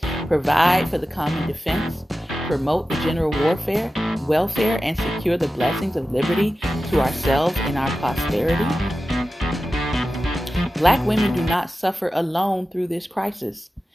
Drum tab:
CC |----------------|----------------|----------------|----------------|
RD |----------------|----------------|----------------|----------------|
HH |o---o---o---o---|o---o---o---o---|o---o---o---o---|o---o---o---o---|
SD |----o-------o---|----o-------o---|----o-------o---|----o-------o---|
BD |o---------------|o---------------|o---------------|o---------------|

CC |x---------------|----------------|----------------|
RD |--x-x-x-x-x-x-x-|x-x-x-x-x-x-x-x-|x-x-x-x-x-x-x-x-|
HH |----------------|----------------|----------------|
SD |o---o---o---o---|o---o---o---o---|o---o---o---o---|
BD |o--o--o--o-----o|o-o--o--o--o--o-|o--o--o--o-----o|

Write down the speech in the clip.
provide for the common defense, promote the general warfare, welfare, and secure the blessings of liberty to ourselves and our posterity? Black women do not suffer alone through this crisis.